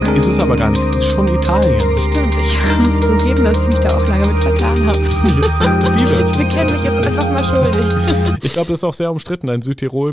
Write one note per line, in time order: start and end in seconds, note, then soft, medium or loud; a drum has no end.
0.02 2.65 D2 medium
0.02 2.63 G#3 medium
0.02 2.64 C4 medium
0.02 0.41 G#4 loud
0.02 5.60 A#4 medium
0.02 2.64 A#5 medium
0.02 2.64 C6 medium
0.02 5.59 D6 medium
0.02 closed hi-hat medium
0.06 2.65 D4 medium
0.06 2.66 A#4 medium
0.23 closed hi-hat medium
0.40 0.74 A#4 loud
0.40 closed hi-hat medium
0.58 open hi-hat medium
0.75 1.41 C5 loud
0.75 closed hi-hat medium
0.93 closed hi-hat medium
1.10 closed hi-hat medium
1.27 open hi-hat medium
1.45 1.81 C5 loud
1.45 closed hi-hat medium
1.62 closed hi-hat medium
1.79 1.98 A#4 loud
1.79 closed hi-hat medium
1.97 2.67 G4 medium
1.97 open hi-hat medium
2.15 closed hi-hat medium
2.24 closed hi-hat soft
2.32 closed hi-hat medium
2.49 closed hi-hat medium
2.64 5.62 D#2 medium
2.64 5.43 G3 medium
2.64 5.44 D4 medium
2.64 8.37 G5 medium
2.64 8.37 D#6 medium
2.64 open hi-hat medium
2.68 5.45 D#4 medium
2.68 5.46 A#4 medium
2.84 closed hi-hat medium
3.02 3.55 A#4 loud
3.02 closed hi-hat medium
3.19 closed hi-hat medium
3.37 open hi-hat medium
3.54 4.06 C5 loud
3.54 closed hi-hat medium
3.72 closed hi-hat medium
3.89 closed hi-hat medium
4.06 4.26 C5 loud
4.06 open hi-hat medium
4.24 4.58 A#4 loud
4.24 closed hi-hat medium
4.41 closed hi-hat medium
4.59 5.25 G4 medium
4.59 closed hi-hat medium
4.76 open hi-hat medium
4.94 closed hi-hat medium
5.11 closed hi-hat medium
5.29 closed hi-hat medium
5.46 open hi-hat medium
5.60 8.37 F2 medium
5.60 8.37 F3 medium
5.60 8.37 G#3 medium
5.60 8.37 D#4 medium
5.60 5.96 G4 medium
5.60 8.37 F5 medium
5.60 closed hi-hat medium
5.66 8.37 G5 medium
5.81 closed hi-hat medium
5.98 6.35 A#4 medium
5.98 closed hi-hat medium
6.16 open hi-hat medium
6.33 6.70 C5 loud
6.33 closed hi-hat medium
6.51 closed hi-hat medium
6.68 7.04 A#4 medium
6.68 closed hi-hat medium
6.86 open hi-hat medium
7.03 7.37 G#4 loud
7.03 closed hi-hat medium
7.21 closed hi-hat medium
7.38 7.74 C5 medium
7.38 closed hi-hat medium
7.55 open hi-hat medium
7.65 closed hi-hat soft
7.73 8.25 G#4 medium
7.73 closed hi-hat medium
7.82 closed hi-hat soft
7.90 closed hi-hat medium
8.08 closed hi-hat loud
8.25 open hi-hat medium